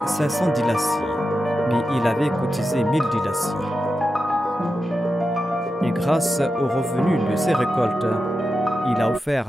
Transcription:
\new Staff \with { instrumentName = "Grand piano" } { \time 4/4 \key ees \minor \tempo 4 = 106 << { r4 r16 d'''8 r2 r16 | r4 r16 ees'''8 r4. ees'''8 r16 | r4 r16 d'''8 r2 r16 | r4 ees'''8 r2 r8 | } \\ { aes,,16 bes16 d''16 bes'16 bes''8 bes''16 bes'16 aes,,16 bes16 d''16 bes'16 bes''16 d'''16 bes''16 bes'16 | ges,,16 bes16 ees''16 bes'16 bes''8 bes''16 bes'16 aes,,16 ces'16 ees''16 ces''16 aes''8 aes''16 ces''16 | bes,,16 bes16 d''16 bes'16 f''8 f''16 bes'16 f,16 bes16 d''16 bes'16 f''16 d'''16 f''16 bes'16 | <ees,, ees,>16 bes16 ees''16 ges''8 ges''16 ees''16 ges'16 bes,16 bes16 ees''16 ges''16 ees'''16 ges''16 ees''16 ges'16 | } >> }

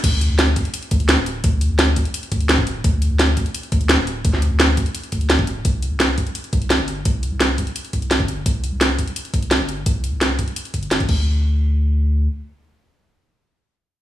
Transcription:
<<
  \new Staff \with { instrumentName = "Sub bass" } { \clef bass \time 4/4 \key c \major \tempo 4 = 171 d,8. d,8. d,16 r8. d,8. d,,8. | d,8. d,8. d,16 r8. d,8. d,,8. | d,8. d,8. d,16 r8. d,8. d,,8. | d,8. d,8. d,16 r8. d,8. d,,8. |
c,8. c,8. c,16 r8. c,8. g,,8. | c,8. c,8. c,16 r8. c,8. g,,8. | c,8. c,8. c,16 r8. c,8. g,,8. | c,8. c,8. c,16 r8. g,,8. g,,16 d,8~ |
d,2. r4 | r1 | }
  \new DrumStaff \with { instrumentName = "Drums" } \drummode { \time 4/4 <cymc hh bd>8 hh8 <hh sn>8 <hh bd>16 hh16 hh16 hh16 <hh bd>16 hh16 <hh sn>8 hh8 | <hh bd>8 hh8 <hh sn>8 <hh bd>16 hh16 hh16 hh16 <hh bd>16 hh16 <hh sn>16 bd16 hh8 | <hh bd>8 hh8 <hh sn>8 <hh bd>16 hh16 hh16 hh16 <hh bd>16 hh16 <hh sn>8 hh8 | <hh bd>16 sn16 hh8 <hh sn>8 <hh bd>16 hh16 hh16 hh16 <hh bd>16 hh16 <hh sn>16 bd16 hh8 |
<hh bd>8 hh8 <hh sn>8 <hh bd>16 hh16 hh16 hh16 <hh bd>16 hh16 <hh sn>8 hh8 | <hh bd>8 hh8 <hh sn>8 <hh bd>16 hh16 hh16 hh16 <hh bd>16 hh16 <hh sn>16 bd16 hh8 | <hh bd>8 hh8 <hh sn>8 <hh bd>16 hh16 hh16 hh16 <hh bd>16 hh16 <hh sn>8 hh8 | <hh bd>8 hh8 <hh sn>8 <hh bd>16 hh16 hh16 hh16 <hh bd>16 hh16 <hh sn>16 <hh bd>16 <cymc bd>8 |
r4 r4 r4 r4 | r4 r4 r4 r4 | }
>>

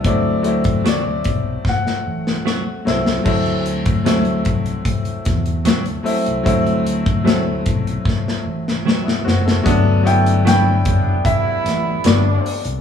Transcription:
<<
  \new Staff \with { instrumentName = "Grand piano" } { \time 4/4 \key d \mixolydian \tempo 4 = 75 d''4 d''4 fis''4. r8 | r1 | r1 | r8 g''8 g''4 e''4 d''8. r16 | }
  \new Staff \with { instrumentName = "Clean electric guitar" } { \time 4/4 \key d \mixolydian r4 <fis a c' fis'>8 r4. <fis a c' fis'>8 r8 | r4 <fis a c' fis'>8 r4. <fis a c' fis'>8 r8 | r4 <fis a c' fis'>8 r4. <fis a c' fis'>8 r8 | r4 <fis b d' fis'>8 r4. <fis b d' fis'>8 r8 | }
  \new Staff \with { instrumentName = "Grand piano" } { \time 4/4 \key d \mixolydian r1 | r1 | r2. r16 <b e'>16 <c' fis'>16 <e' a'>16~ | <e' a'>16 r2. r8. | }
  \new Staff \with { instrumentName = "Grand piano" } { \time 4/4 \key d \mixolydian <fis a c' e'>8 <fis a c' e'>4. r4. <fis a c' e'>8 | <fis a c' e'>8. r16 <fis a c' e'>4. r4 <fis a c' e'>8 | <fis a c' e'>8. r16 <fis a c' e'>4. r4. | <fis a b d'>8 <fis a b e'>4. r2 | }
  \new Staff \with { instrumentName = "Horn section" } { \time 4/4 \key d \mixolydian r1 | r1 | r1 | r8 <fis b d'>8 <a c' e'>8 <fis b d'>8 <g b e'>4 <g b d'>8. r16 | }
  \new Staff \with { instrumentName = "Fingered electric bass" } { \clef bass \time 4/4 \key d \mixolydian d,4. b,,8 r8 a,,8 r8 c,8 | d,4. c,8 r8 e,8 d,8 r16 c,16 | d,4. b,,8 r8 a,,8 r8 fis,,8 | g,,4. fis,,8 r8 a,,8 g,,8 r16 c,16 | }
  \new DrumStaff \with { instrumentName = "Drums" } \drummode { \time 4/4 <hh bd>8 hh16 <hh bd>16 <hh sn>8 <hh bd>8 <bd sn>16 sn8 sn16 sn8 sn16 sn16 | <cymc bd>16 hh16 hh16 <hh bd>16 <hh sn>16 hh16 <hh bd>16 hh16 <hh bd>16 hh16 <hh bd sn>16 hh16 <hh sn>16 hh16 hho16 hh16 | <hh bd>16 hh16 hh16 <hh bd>16 <hh sn>8 <hh bd>16 hh16 <bd sn>16 sn8 sn16 sn16 sn16 sn16 sn16 | <hh bd>8 hh16 hh16 <hh sn>8 <hh bd>8 <hh bd>8 <hh sn>8 <hh sn>8 hho16 hh16 | }
>>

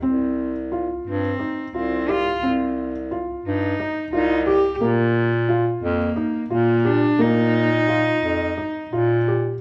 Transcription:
<<
  \new Staff \with { instrumentName = "Felt piano" } { \time 7/8 \key c \minor \tempo 4 = 88 c'4 f'4 ees'8 f'8 g'8 | c'4 f'4 ees'8 f'8 g'8 | bes4 f'4 ees'8 f'8 g'8 | bes4 f'4 ees'8 f'8 g'8 | }
  \new Staff \with { instrumentName = "Cello" } { \time 7/8 \key c \minor r4. c'4 c'8 f'8 | r4. ees'4 ees'8 g'8 | r4. bes4 bes8 d'8 | ees'2. r8 | }
  \new Staff \with { instrumentName = "Bass clarinet" } { \clef bass \time 7/8 \key c \minor c,4. g,8 r8 c,4 | c,4. g,8 r8 c,4 | bes,4. f,8 r8 bes,4 | bes,4. f,8 r8 bes,4 | }
>>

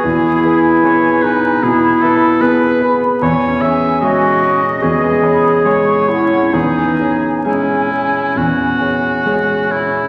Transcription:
<<
  \new Staff \with { instrumentName = "Flute section" } { \time 4/4 \key cis \minor \tempo 4 = 74 gis''2 b''4 b''4 | gis''2 gis''8 b''8 cis'''8 fis''8 | gis''2.~ gis''8 r8 | }
  \new Staff \with { instrumentName = "Oboe" } { \time 4/4 \key cis \minor gis'4 cis''8 b'8 gis'8 a'8 b'8 r8 | cis''8 e''8 dis''2 cis''4 | gis'4 e'4 fis'4. e'8 | }
  \new Staff \with { instrumentName = "Grand piano" } { \time 4/4 \key cis \minor e,8 <gis' b'>8 <b gis' b'>8 <gis' b'>8 b,8 <e' b'>8 <b gis' b'>8 <gis' b'>8 | e,8 <gis' cis''>8 <gis gis' cis''>8 <gis' cis''>8 e,8 <gis' cis''>8 <gis gis' cis''>8 <gis' cis''>8 | e,8 <gis' cis''>8 <gis gis' cis''>8 <gis' cis''>8 e,8 <gis' cis''>8 <gis gis' cis''>8 <gis' cis''>8 | }
  \new Staff \with { instrumentName = "Clarinet" } { \time 4/4 \key cis \minor e'4. dis'8 e'4. r8 | r4 fis'4 gis'4. e'8 | dis'4 cis'2 r4 | }
  \new Staff \with { instrumentName = "Harp" } { \time 4/4 \key cis \minor <e b b' gis''>4 \tuplet 3/2 { b'4 b8~ b8 b8 gis'8 b'8 gis'8 b8 } | \tuplet 3/2 { e8 cis'8 gis'8 cis''8 gis'8 cis'8 e8 gis8 gis'8 cis''8 gis'8 cis'8 } | e4 \tuplet 3/2 { cis''4 cis'8 } e4 \tuplet 3/2 { cis''4 cis'8 } | }
>>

